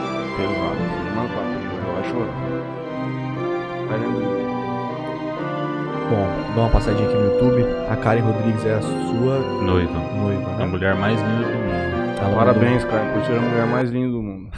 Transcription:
Already playing: double bass section C2, cello section C2
0.02 viola section G3 E4, violin section E4 C5 D6
0.14 viola section E3 C4, violin section G4 E5
0.25 viola section G3 E4, violin section E4 C5 C6
0.39 viola section E3 C4, violin section G4 E5
0.53 viola section G3 E4, violin section E4 C5
0.64 viola section E3 C4, violin section G4 E5
0.74 double bass section F1, cello section F2, viola section D3, violin section F4 D5 A5
0.78 viola section D4
0.90 viola section F3 F4, violin section A4 F5
1.02 viola section D3 D4, violin section F4 D5
1.14 viola section F3 F4, violin section A4 F5
1.27 double bass section G1, cello section G2, viola section G3 D4, violin section F4 B4 D5
1.39 viola section F3 B3, violin section G4 D5
1.54 viola section G3 D4, violin section F4 B4
1.66 viola section F3 B3, violin section G4 D5
1.78 double bass section C2, cello section C3, viola section G3 E4, violin section E4 C5
1.92 viola section E3 C4, violin section G4 E5
2.07 viola section G3 E4, violin section E4 C5
2.18 viola section E3 C4, violin section G4 E5
2.32 viola section G3 E4, violin section E4 C5
2.46 viola section E3 C4, violin section G4 E5
2.59 viola section G3 E4, violin section E4 C5
2.72 viola section E3 C4, violin section G4 E5
2.83 double bass section C2, cello section C3, bassoon D#3, clarinet C4, french horn section D#4, viola section D#4, violin section G5 C6, flute C6
3.11 french horn section C4
3.35 double bass section C2, cello section C3, bassoon F3, french horn section D4, clarinet F4, viola section F4, violin section D6, flute D6
3.62 french horn section F4
3.87 double bass section B1, cello section B2, bassoon G3, clarinet D4, french horn section G4, viola section G4, violin section G5 D6, flute B5
4.10 french horn section B4
4.37 clarinet B3, french horn section G#4, violin section D5, flute B5
4.62 french horn section B4
4.87 double bass section C2, cello section C3, bassoon D#3, clarinet D#4, viola section D#4, french horn section G4, violin section D#5 C6, flute C6
5.13 french horn section D#4
5.35 double bass section D2, cello section D3, bassoon F3, viola section D4, clarinet D4, french horn section F4, violin section F5 B5
5.40 flute D6
5.62 french horn section G#4
5.86 double bass section D#2, cello section D#3, bassoon G3, viola section C4, french horn section A#4, violin section G5 C6, flute D6
6.12 french horn section D5
6.35 double bass section C2, cello section C3, bassoon D#3, viola section D#4, french horn section C5, violin section D#5 F6, flute C6
6.62 french horn section D5
6.84 double bass section D2, cello section D3, bassoon F3, clarinet B3, viola section D4, french horn section B4, violin section F5, flute D6
7.35 double bass section B1, cello section B2, clarinet A3, viola section D4, violin section D5, flute D6
7.60 clarinet B3, viola section G4, french horn section E5
7.84 double bass section C2, cello section C3, bassoon G3, clarinet C4, violin section C5 D#6, french horn section D#5, flute C6
8.10 french horn section D5
8.33 double bass section D#2, cello section D#2, bassoon G3, viola section D#4, clarinet D#4, french horn section C5, flute D#6
8.58 french horn section A#4
8.82 double bass section F1, cello section F2, bassoon F3, viola section C4, clarinet C4, french horn section G#4, flute D6, violin section F6
9.07 french horn section F4, flute C6
9.33 double bass section G1, cello section G2, bassoon F3, viola section B3, clarinet B3, french horn section G4, violin section D5, flute B5
9.60 french horn section F4
9.84 double bass section C2, cello section C3, bassoon D#3, clarinet C4, viola section C4, french horn section D#4, violin section D#5 D#6, flute C6
10.39 cello section C3
10.66 cello section D#3
10.89 double bass section C2, cello section C3, french horn section D#3, viola section G3 D#4, bassoon G3, violin section D#4 D#5, clarinet C5, cor anglais C5, flute G6
11.16 viola section G3 D#4, clarinet A#4
11.40 double bass section C2, cello section C3, french horn section D3, bassoon F3, viola section G#3 F4, violin section D4 D5, clarinet G#4, cor anglais D5, flute G#6
11.65 french horn section F3, viola section G#3 F4, violin section F4 F5
11.91 double bass section B1, cello section B2, bassoon F3, french horn section G3, viola section G3 F4, violin section G4 G5, clarinet G4, cor anglais D5, flute G6
12.16 viola section G3 F4, clarinet B4
12.40 double bass section B1, cello section B2, viola section G3 F4, french horn section G#3, violin section G#4 G#5, clarinet D5
12.65 viola section G3 F4, french horn section B3, violin section B4 B5
12.89 double bass section C2, cello section C3, bassoon D#3, viola section G3 D#4, french horn section G3, violin section G4 G5, cor anglais C5, clarinet D#5, flute G6
13.13 french horn section D#3, viola section G3 D#4, violin section D#4 D#5
13.37 double bass section D2, bassoon D3, cello section D3, french horn section F3, viola section G3 B3, violin section F4 F5, cor anglais B4, clarinet D5, flute G6
13.61 viola section G3 B3, french horn section G#3, violin section G#4 G#5

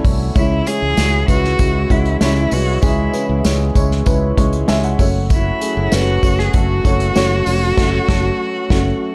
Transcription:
Already playing: analog synth pad E3 A3 E4, upright piano A3 C#4 E4 C#5 D5 E5 F#5 G#5 A5 B5
0.04 fingered electric bass C2, upright piano A3 C#4 E4 C#5, kick, open hi-hat
0.35 fingered electric bass C#2, upright piano C#3 G#3 C#4 E4 C#5, analog synth pad E3 G#3, cello E4, kick, closed hi-hat, tambourine
0.66 upright piano G#3 C#4 E4 C#5, cello G#4, closed hi-hat, tambourine
0.82 fingered electric bass C#2
0.97 fingered electric bass C#2, upright piano G#3 C#4 E4 F#4, snare, closed hi-hat, tambourine
1.28 fingered electric bass C#2, upright piano G#3 C#4 E4 B4, cello F#4, kick, closed hi-hat, tambourine
1.44 snare
1.59 fingered electric bass C#2, upright piano G#3 C#4 E4 F#4, kick, closed hi-hat, tambourine
1.90 fingered electric bass C#2, upright piano G#3 C#4 E4 F#4, cello E4, kick, closed hi-hat
2.05 closed hi-hat
2.21 fingered electric bass C#2, upright piano G#3 C#4 E4 C#5, cello E4, snare, closed hi-hat, tambourine
2.36 closed hi-hat
2.51 fingered electric bass C2, upright piano G#3 C#4 E4 B4, cello F#4, open hi-hat, tambourine
2.82 fingered electric bass C#2, upright piano C#3 G#3 C#4 E4 G#4, cello E4, kick, closed hi-hat, tambourine
3.13 upright piano G#3 C#4 E4 B4, closed hi-hat, tambourine
3.29 fingered electric bass C#2
3.44 fingered electric bass C#2, upright piano G#3 C#4 E4 C#5, snare, closed hi-hat, tambourine
3.75 fingered electric bass C#2, upright piano G#3 C#4 E4 C#5, kick, closed hi-hat, tambourine
3.91 snare
4.06 fingered electric bass C#2, upright piano G#3 C#4 E4 B4, kick, closed hi-hat, tambourine
4.37 fingered electric bass C#2, upright piano G#3 C#4 E4 C#5, kick, closed hi-hat
4.52 closed hi-hat
4.68 fingered electric bass C#2, upright piano G#3 C#4 E4 E5 G#5, snare, closed hi-hat, tambourine
4.83 upright piano F#5, closed hi-hat
4.99 fingered electric bass F#1, analog synth pad F#3 A3 F#4, upright piano A3 C#4 F#4 C#5, kick, open hi-hat, tambourine
5.30 cello E4, kick, closed hi-hat, tambourine
5.61 upright piano A3 C#4 F#4 G#4, closed hi-hat, tambourine
5.77 fingered electric bass F#1
5.92 fingered electric bass F#1, upright piano A3 C#4 F#4 B4, cello F#4, snare, closed hi-hat, tambourine
6.23 fingered electric bass F#1, upright piano A3 C#4 F#4 C#5, kick, closed hi-hat, tambourine
6.39 cello G#4, snare
6.53 fingered electric bass F#1, upright piano A3 C#4 F#4 A4, cello F#4, kick, closed hi-hat
6.85 fingered electric bass F#1, upright piano A3 C#4 F#4 C#5, kick, closed hi-hat
7.00 closed hi-hat
7.15 fingered electric bass F#1, upright piano A3 C#4 F#4 C#5, snare, closed hi-hat, tambourine
7.46 fingered electric bass F1, upright piano A3 C#4 F#4 C#5, open hi-hat, tambourine
7.77 fingered electric bass F#1, upright piano A3 C#4 F#4, kick, snare, crash
8.08 fingered electric bass F#1, upright piano A3 C#4 F#4 A4, kick, snare
8.70 fingered electric bass F#1, upright piano A3 C#4 F#4, kick, snare

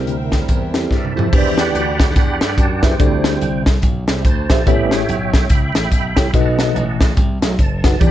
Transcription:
Already playing: tine electric piano C3 C4 E4 G4 A#4, tonewheel organ G3 C4 E4 A#4, string section A#4 C5 E5 G5
0.07 slap bass D2, closed hi-hat
0.32 kick, snare, closed hi-hat
0.48 slap bass E2, kick, closed hi-hat
0.74 tine electric piano C4 E4 G4 A4, snare, closed hi-hat
0.91 slap bass G2, tonewheel organ A#4 D5 E5 A5, kick, snare
1.05 mid tom
1.16 slap bass F2, tine electric piano C4 E4 G4 A4, tonewheel organ C5 E5, floor tom
1.32 slap bass E2, tine electric piano E3 D4 E4 G4 B4 C5, tonewheel organ D5 G5 B5, kick, crash
1.38 tine electric piano D5
1.57 tonewheel organ D4 G4 D5 F#5 G5 B5, snare, closed hi-hat
1.75 slap bass D2, closed hi-hat
1.99 tonewheel organ D5, kick, snare, closed hi-hat
2.16 slap bass E2, tonewheel organ D5 G5 B5, kick, closed hi-hat
2.41 slap bass G2, snare, closed hi-hat
2.57 slap bass F#2, tonewheel organ A5, kick, closed hi-hat
2.83 tine electric piano D4 E4 G4 B4 E5, tonewheel organ C5 G5, kick, snare, closed hi-hat
3.00 slap bass D2, tine electric piano D3 D4 G4 A4 C5 D5, tonewheel organ G3 C4 E4, kick, closed hi-hat
3.24 snare, closed hi-hat
3.41 slap bass C2, closed hi-hat
3.66 kick, snare, closed hi-hat
3.82 slap bass B1, kick, closed hi-hat
4.08 slap bass C2, tonewheel organ G3 C4 E4, snare, closed hi-hat
4.25 slap bass D2, tonewheel organ C5 A5, kick, closed hi-hat
4.50 slap bass A#1, tine electric piano D4 G4 A4 C5 E5, kick, snare, closed hi-hat
4.67 slap bass A1, tine electric piano A2 E4 G4 A4 C#5 E5, tonewheel organ G3 B3 C#4 E5 G5 B5, kick, closed hi-hat
4.91 tonewheel organ C#5 E5 G5, snare, closed hi-hat
5.09 slap bass B1, closed hi-hat
5.33 tonewheel organ C#5, kick, snare, closed hi-hat
5.49 slap bass C#2, tonewheel organ E5 G5 B5, kick, closed hi-hat
5.75 slap bass A1, snare, closed hi-hat
5.92 slap bass B1, tonewheel organ E5 G5 B5, kick, closed hi-hat
6.17 slap bass C2, tine electric piano E4 G4 A4 C#5 G5, kick, snare, closed hi-hat
6.33 slap bass B1, tine electric piano B2 D#4 F#4 A4 B4 D#5, tonewheel organ D#5 F#5 A5, kick, closed hi-hat
6.58 tonewheel organ F#3 A3 D#4, snare, closed hi-hat
6.76 slap bass A1, closed hi-hat
7.01 kick, snare, closed hi-hat
7.17 slap bass C2, kick, closed hi-hat
7.42 slap bass B1, tonewheel organ F#3 A3 D#4, snare, closed hi-hat
7.59 slap bass F#1, tonewheel organ A5, kick, closed hi-hat
7.84 tine electric piano D#4 F#4 A4 B4 F#5, tonewheel organ A5, kick, snare, closed hi-hat
7.99 slap bass E2, tonewheel organ E3 G3 D4 D5 G5 B5, tine electric piano E3 D4 E4 G4 B4 D5, kick, closed hi-hat

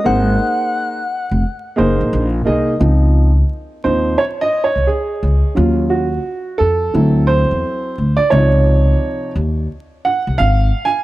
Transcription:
0.04 upright bass G#1, upright piano A#3 D#4 G#4 C5, soft synth lead F#5
1.31 upright bass F1
1.76 upright bass F#1, upright piano A#3 D#4 G#4 C5
2.01 upright bass A#1
2.13 upright bass A#1
2.45 upright bass C2, upright piano A#3 D#4 G#4 D#5
2.79 upright bass C#2, upright piano F3 C4 D#4
3.84 upright bass D#2, upright piano F3 C4 D#4 C5
4.18 upright piano C#5
4.41 upright piano D#5
4.64 upright piano C#5
4.76 upright bass C2
4.87 upright piano G#4
5.23 upright bass C#2
5.55 upright bass D#2, upright piano F#3 C#4 F4
5.90 upright piano F#4
6.58 upright bass F2, upright piano A4
6.94 upright bass D2, upright piano F#3 C4 E4
7.27 upright piano C5
7.51 upright bass E2
7.98 upright bass D2
8.17 upright piano D5
8.30 upright bass C#2, upright piano C3 F3 D#4 C#5
9.36 upright bass D#2
10.05 upright piano F#5
10.27 upright bass C2
10.38 upright bass G#1, upright piano F5
10.85 upright piano G#5

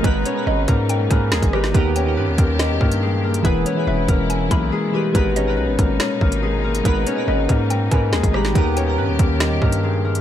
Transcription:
Already playing: string section A#2 B2 G#3 D#4, synth keys G#3 D#4 A#4 B4, harp G#3 A#3 C#4 G#4 A#4 C#5
0.03 808-style bass G#1, synth keys G#3 D#4 A#4, harp B3 B4, kick, closed hi-hat
0.07 synth keys B4
0.26 harp C#4 C#5, closed hi-hat
0.34 synth keys G#3 D#4 A#4
0.39 synth keys B4
0.47 808-style bass G#1, harp B3 B4, synth pluck D#5
0.68 808-style bass G#2, harp A#3 A#4, kick, closed hi-hat
0.89 synth pluck G5, closed hi-hat
1.08 808-style bass G#2, synth keys G#3 D#4 A#4, harp A#3 A#4, synth pluck G#5, kick, closed hi-hat
1.13 synth keys B4
1.32 808-style bass D#2, harp G#3 G#4, snare
1.42 808-style bass G#1, kick, closed hi-hat
1.51 harp G3 G4, synth keys G#3 D#4 A#4, cross-stick
1.55 synth keys B4
1.64 snare
1.72 808-style bass D#2, synth keys D#3 D#4 G4, string section D#3 G3 G4, harp B3 B4, kick, closed hi-hat
1.77 synth keys A#4
1.96 harp C#4 C#5, synth pluck G5, closed hi-hat
2.04 synth keys D#3 D#4 G4
2.08 synth keys A#4
2.17 808-style bass G2, harp B3 B4
2.28 808-style bass D#2
2.38 808-style bass D#2, harp A#3 A#4, kick, closed hi-hat
2.59 synth pluck D#5, snare, closed hi-hat
2.70 808-style bass E2
2.81 808-style bass G2, harp A#3 A#4, kick
2.92 closed hi-hat
3.02 harp G#3 G#4
3.24 harp A#3 A#4
3.34 closed hi-hat
3.42 808-style bass E1, string section B2 E3 G#3 E4, synth keys E3 E4 G#4, harp B3 B4, kick, closed hi-hat
3.47 synth keys B4
3.66 harp C#4 C#5, closed hi-hat
3.75 synth keys E3 E4 G#4
3.79 synth keys B4
3.87 808-style bass E1, harp B3 B4, synth pluck E5
4.08 808-style bass E1, harp A#3 A#4, kick, closed hi-hat
4.30 synth pluck G#5, closed hi-hat
4.49 808-style bass B1, synth keys E3 E4 G#4, harp A#3 A#4, synth pluck B5, kick, closed hi-hat
4.53 synth keys B4
4.72 harp G#3 G#4
4.92 synth keys E3 E4 G#4, harp G3 G4
4.96 synth keys B4
5.13 808-style bass G#1, string section A#2 D#4, synth keys G#3 D#4 A#4, harp B3 B4, kick, closed hi-hat
5.17 synth keys B4
5.36 harp C#4 C#5, synth pluck D#5, closed hi-hat
5.45 synth keys G#3 D#4 A#4
5.49 synth keys B4
5.57 808-style bass B1, harp B3 B4
5.68 808-style bass G#1
5.79 808-style bass G#1, harp A#3 A#4, kick, closed hi-hat
6.00 synth pluck C#5, snare, closed hi-hat
6.21 808-style bass G#1, harp A#3 A#4, kick
6.32 closed hi-hat
6.43 harp G#3 G#4
6.64 harp A#3 A#4
6.75 closed hi-hat
6.83 808-style bass G#1, synth keys G#3 D#4 A#4, harp B3 B4, kick, closed hi-hat
6.88 synth keys B4
7.07 harp C#4 C#5, closed hi-hat
7.15 synth keys G#3 D#4 A#4
7.20 synth keys B4
7.28 808-style bass G#1, harp B3 B4, synth pluck D#5
7.49 808-style bass G#2, harp A#3 A#4, kick, closed hi-hat
7.70 synth pluck G5, closed hi-hat
7.89 808-style bass G#2, synth keys G#3 D#4 A#4, harp A#3 A#4, synth pluck G#5, kick, closed hi-hat
7.94 synth keys B4
8.13 808-style bass D#2, harp G#3 G#4, snare
8.23 808-style bass G#1, kick, closed hi-hat
8.32 harp G3 G4, synth keys G#3 D#4 A#4, cross-stick
8.36 synth keys B4
8.45 snare
8.53 808-style bass D#2, synth keys D#3 D#4 G4, string section D#3 G3 G4, harp B3 B4, kick, closed hi-hat
8.58 synth keys A#4
8.77 harp C#4 C#5, synth pluck G5, closed hi-hat
8.85 synth keys D#3 D#4 G4
8.89 synth keys A#4
8.98 808-style bass G2, harp B3 B4
9.09 808-style bass D#2
9.19 808-style bass D#2, harp A#3 A#4, kick, closed hi-hat
9.40 synth pluck D#5, snare, closed hi-hat
9.51 808-style bass E2
9.62 808-style bass G2, harp A#3 A#4, kick
9.72 closed hi-hat
9.83 harp G#3 G#4
10.05 harp A#3 A#4
10.15 closed hi-hat

